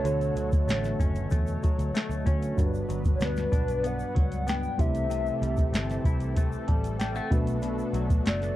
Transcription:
Already playing: B2 F#3 A3 D4 F#4 A4 C#5
0.03 D2 D3 A3 D4 F#4 C#5, closed hi-hat, shaker
0.21 closed hi-hat, shaker
0.36 D2 F#3, closed hi-hat, shaker
0.52 kick, closed hi-hat, shaker
0.67 A1 A3, snare, closed hi-hat, shaker
0.84 snare, closed hi-hat, shaker
0.99 F#1 C#4, kick, closed hi-hat, shaker
1.15 closed hi-hat, shaker
1.30 E2 A3, kick, closed hi-hat, shaker
1.47 closed hi-hat, shaker
1.63 F#3, muted picked electric bass stroke, kick, closed hi-hat, shaker
1.79 D2, closed hi-hat, shaker
1.93 A3, muted picked electric bass stroke, snare, closed hi-hat, shaker
2.09 D2, closed hi-hat, shaker
2.25 D3 A3 C#4 D4 F#4 C#5, kick, closed hi-hat, shaker
2.42 closed hi-hat, shaker
2.56 G1 G2 G3 B3 D4 F#4 A#4 B4, kick, closed hi-hat, shaker
2.66 B4
2.74 shaker
2.89 G1 F#3, closed hi-hat, shaker
3.04 kick, closed hi-hat, shaker
3.15 C#5
3.20 D2 B3 B4, snare, closed hi-hat, shaker
3.36 snare, closed hi-hat, shaker
3.52 B1 D4, kick, closed hi-hat, shaker
3.68 closed hi-hat, shaker
3.84 B3 F#5, closed hi-hat, shaker
3.99 shaker
4.15 C#2 F#3, kick, closed hi-hat
4.32 closed hi-hat, shaker
4.47 B3 G5, snare, closed hi-hat, shaker
4.63 shaker
4.78 C2 C3 E3 A3 C4 E4 G4 A4 C5 E5, kick, closed hi-hat, shaker
4.95 closed hi-hat, shaker
5.10 C3, closed hi-hat, shaker
5.26 shaker
5.42 C2 G3, closed hi-hat, shaker
5.57 kick, closed hi-hat, shaker
5.72 G1 A3, snare, closed hi-hat, shaker
5.90 snare, closed hi-hat, shaker
6.04 C2 E4, kick, closed hi-hat, shaker
6.20 closed hi-hat, shaker
6.36 A3, kick, closed hi-hat, shaker
6.52 shaker
6.68 A1 G3 A5, kick, closed hi-hat
6.84 closed hi-hat, shaker
6.99 G3 G5, snare, closed hi-hat, shaker
7.15 A3 F#5, shaker
7.30 B1 B2 A3 B3 D4 F#4 B4 E5, kick, closed hi-hat, shaker
7.47 closed hi-hat, shaker
7.62 B2, closed hi-hat, shaker
7.79 shaker
7.93 B1 F#3, closed hi-hat, shaker
8.10 kick, closed hi-hat, shaker
8.25 F#1 A3 D5, snare, closed hi-hat, shaker
8.42 snare, closed hi-hat, shaker

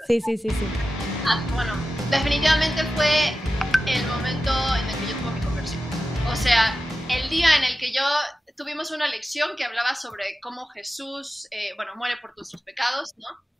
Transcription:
0.49 E1 E2 B2 E3, kick, crash
0.74 G1 G2 D3 G3, kick, crash
0.98 C2 C3 G3 C4, snare, crash
1.23 E1 E2 B2, crash
1.48 E1 E2 B2, kick, crash
1.72 E1 E2 B2, crash
1.96 E1 E2 B2, snare, crash
2.22 D2 D3 A3 D4, kick, crash
2.47 B1 B2 F#3 B3, kick, crash
2.72 crash
2.96 E1 E2 B2 E3, snare, crash
3.21 muted distorted electric guitar stroke, muted fingered electric bass stroke, crash
3.45 F#1 F#2 C#3 F#3, kick, crash
3.70 E1 E2 B2, crash
3.95 D2 D3 A3 D4, snare, crash
4.20 E1 E2 B2, crash
4.44 E1 E2 B2 E3, kick, crash
4.68 G1 G2 D3 G3, kick, crash
4.92 C2 C3 G3 C4, snare, crash
5.18 E1 E2 B2, crash
5.42 E1 E2 B2, kick, crash
5.66 E1 E2 B2, crash
5.91 E1 E2 B2, snare, crash
6.16 D2 D3 A3 D4, kick, crash
6.39 C2 C3 G3 C4, kick, crash
6.63 E1 E2 B2 E3, crash
6.90 snare, crash
7.13 G1 G2 D3 G3, kick, crash
7.38 E1 E2 B2 E3, kick, crash
7.63 crash
7.87 C2 C3 G3 C4, snare, crash
8.10 D2 D3 A3 D4, snare
8.25 snare

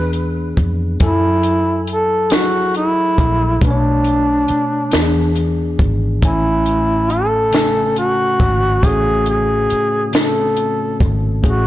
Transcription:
Already playing: E2 E3 B3 D4 G#4 B4
0.13 closed hi-hat
0.57 F2, kick, closed hi-hat
1.00 F#2 F#3 E4 A4 G#5, kick, closed hi-hat
1.43 closed hi-hat
1.87 A4, closed hi-hat
2.30 F#3 E4 F#4 G#4 A4, snare, closed hi-hat
2.74 E4, closed hi-hat
3.18 A#1, kick, closed hi-hat
3.61 B1 B2 A3 D4 B4, kick, closed hi-hat
3.71 C#5
4.04 closed hi-hat
4.48 muted fingered electric bass stroke, closed hi-hat
4.91 E2 E3 B3 D4 F#4, snare, closed hi-hat
5.01 G#4
5.36 closed hi-hat
5.79 G#1, kick, closed hi-hat
6.22 A1 A2 A3 C#4 E4 G#5, kick, closed hi-hat
6.66 closed hi-hat
7.10 A4, closed hi-hat
7.52 C#3 A3 C#4 G#5, snare, closed hi-hat
7.96 F#4, closed hi-hat
8.40 G#1, kick, closed hi-hat
8.83 A1 A2 A3 C#4 F#4 G#4, kick, closed hi-hat
9.26 G#4, closed hi-hat
9.70 muted fingered electric bass stroke, closed hi-hat
10.12 C#3 A3 C4 A4, snare, closed hi-hat
10.16 A4
10.21 C#4
10.57 closed hi-hat
11.00 G#1, kick, closed hi-hat
11.42 A1 A2 A3 C#4 G#4, kick, closed hi-hat
11.46 F#4

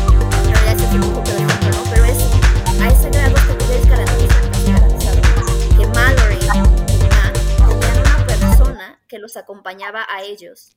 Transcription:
Already playing: G3 F4 G4
0.08 G2, kick, closed hi-hat, open hi-hat
0.21 cross-stick, closed hi-hat
0.31 G1 G#2, clap, closed hi-hat, open hi-hat, ride
0.44 F2, closed hi-hat, mid tom
0.55 G2, kick, cross-stick, snare, clap, closed hi-hat
0.68 G2, closed hi-hat, mid tom
0.79 G1 A#2, snare, closed hi-hat, open hi-hat, ride
0.91 G3, closed hi-hat, mid tom
1.02 G1, cross-stick, snare, closed hi-hat
1.15 closed hi-hat
1.25 C3, snare, closed hi-hat, open hi-hat, ride
1.38 D3, cross-stick, closed hi-hat
1.49 G2, snare, clap, closed hi-hat
1.61 G2, snare, closed hi-hat
1.72 G1, snare, closed hi-hat, open hi-hat, ride
1.85 snare, closed hi-hat, mid tom
1.96 G2 A#4, kick, closed hi-hat, crash
2.08 cross-stick, closed hi-hat
2.19 G1 G#2, closed hi-hat, open hi-hat, ride
2.32 F2, snare, closed hi-hat, mid tom
2.42 G2, kick, cross-stick, snare, clap, closed hi-hat
2.55 G2, snare, closed hi-hat
2.66 G1 A#2, closed hi-hat, open hi-hat, ride
2.79 G3, closed hi-hat
2.90 G1, kick, cross-stick, closed hi-hat
3.02 F1, closed hi-hat
3.13 G1 G#2, closed hi-hat, mid tom, open hi-hat, ride
3.26 F2, cross-stick, closed hi-hat
3.36 G#2, kick, snare, clap, closed hi-hat
3.49 G2, closed hi-hat
3.60 G1 A#2, cross-stick, closed hi-hat, open hi-hat, ride
3.73 snare, closed hi-hat
3.83 G2, kick, closed hi-hat, open hi-hat
3.96 cross-stick, closed hi-hat
4.06 G1 G#2, clap, closed hi-hat, open hi-hat, ride
4.19 F2, closed hi-hat
4.30 G2, kick, cross-stick, snare, clap, closed hi-hat
4.43 G2, closed hi-hat, mid tom
4.53 G1 A#2, snare, closed hi-hat, open hi-hat, ride
4.66 G3, closed hi-hat, mid tom
4.77 G1, kick, cross-stick, closed hi-hat
4.90 F1, closed hi-hat
5.00 G1 G#2, closed hi-hat, open hi-hat, ride
5.13 F2, kick, cross-stick, closed hi-hat
5.24 G#2, kick, snare, clap, closed hi-hat
5.37 G2, closed hi-hat
5.47 G1 A#2, cross-stick, closed hi-hat, open hi-hat, ride
5.60 snare, closed hi-hat
5.71 G2 D5, kick, closed hi-hat
5.83 cross-stick, closed hi-hat
5.94 G1 G#2, closed hi-hat, open hi-hat, ride
6.07 F2, snare, closed hi-hat, mid tom
6.17 G2, kick, cross-stick, snare, clap, closed hi-hat
6.30 G2, snare, closed hi-hat
6.41 G1 A#2, closed hi-hat, open hi-hat, ride
6.54 G3, closed hi-hat
6.64 G1, kick, cross-stick, closed hi-hat
6.77 F1, closed hi-hat
6.88 G1 G#2, closed hi-hat, mid tom, open hi-hat, ride
7.01 F2, cross-stick, closed hi-hat
7.11 G#2, kick, snare, clap, closed hi-hat
7.24 G2, closed hi-hat
7.35 G1 A#2, cross-stick, closed hi-hat, open hi-hat, ride
7.47 snare, closed hi-hat
7.58 G2, kick, closed hi-hat, open hi-hat
7.71 cross-stick, closed hi-hat
7.82 G1 G#2, clap, closed hi-hat, open hi-hat, ride
7.94 F2, closed hi-hat
8.05 G2, kick, cross-stick, snare, clap, closed hi-hat
8.18 G2, closed hi-hat, mid tom
8.29 G1 A#2, snare, closed hi-hat, open hi-hat, ride
8.41 G3, closed hi-hat, mid tom
8.52 G1, kick, cross-stick, closed hi-hat
8.65 F1, closed hi-hat

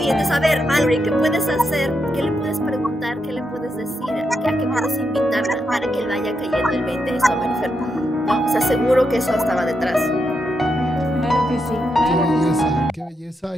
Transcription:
Already playing: D2 D3 A#3 F4 D5 G5 G#5
0.10 D#2 G5
0.29 A#3
0.44 A#3 D#4 D#5
0.63 A#2
0.77 G#2 B4
0.97 G#3
1.12 B3 D#4 C#5
1.31 D#3
1.47 D#2 B4
1.68 G3
1.86 C#4 E4
2.03 A#2 A#4
2.22 G#2 G#4
2.41 G#3
2.60 B3 D#4
2.79 D#3
3.17 G#3
3.36 B3 D#4
3.54 D#3
3.73 G#3
3.91 D#3
4.08 B3 D#4 E5
4.29 G#3
4.44 G#2 D#5
4.64 B3
4.81 C#4
5.00 B3
5.16 A#3 C#5
5.34 B3
5.50 A#3
5.68 B3
5.83 G#3 B4
6.02 D#4
6.18 G#4
6.36 D#4
6.53 B1 D#5
6.72 B3
6.91 C#4
7.09 B3
7.25 A#3 G#5
7.45 B3
7.62 A#3
7.80 B3
7.95 D#3
8.14 D#4
8.28 B3 G#5
8.45 D#4
8.61 B1 F#5
8.80 B3
8.98 C#4
9.14 B3
9.27 A#3 E5
9.47 B3
9.63 A#3
9.79 B3
9.94 D#3 D#5
10.13 F#4
10.28 D#4
10.45 F#4
10.60 D#2 F#5
10.78 B3
10.96 C#4
11.15 B3
11.30 A#3 B5
11.50 B3
11.67 A#3
11.82 B3
11.96 D#3 A#5
12.13 F#4
12.28 D#4
12.45 F#4
12.59 D#2 G#5
12.76 C4

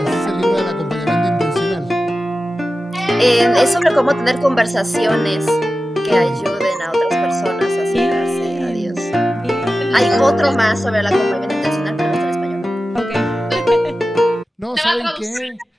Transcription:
0.06 F3 C4 D#4
0.12 A4
0.43 A#4
0.57 G3 A4
0.91 A3
1.07 A#2 F3 D4 F4
1.41 A4
1.56 G4
1.90 F4
2.08 F3
2.59 D4
3.09 A#2 F3 D4 F4 G#4
3.40 F4
3.57 G4
3.90 G#4
4.10 F3
4.94 D4 F4 A#4
5.09 D#3 A#3 D4 G4
5.48 A#4
5.62 A4
5.96 G4
6.10 A#3 A#4
6.46 D5
6.60 C5
6.94 A#4
7.11 F3 C4 F4
7.46 A4
7.61 G4
7.98 F4
8.11 C4
8.97 D4 G4
9.13 A#2 F3 D4 F4
9.49 A4
9.63 A#2
9.67 G4
9.97 A2
10.01 F4
10.11 G2 G3 A#3
11.11 C3 G3 A#3 F#4 G4
11.50 D4
11.64 D3 D#4
11.99 D#3 F4
12.13 F3 C4
12.64 G3
12.98 A3
13.14 A#2 F3 D4 A4
13.52 C5
13.67 A#4
14.01 A4
14.15 F3 A#4

